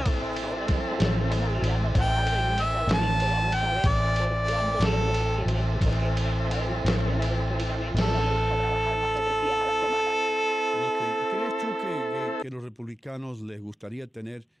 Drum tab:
CC |------------|------------|x-----------|
RD |xxxxxxxxxxxx|xxxxxxxxxxxx|------------|
SD |--oo-----o--|---o-----o--|o-----------|
BD |o-o---o-----|o-----o-----|------------|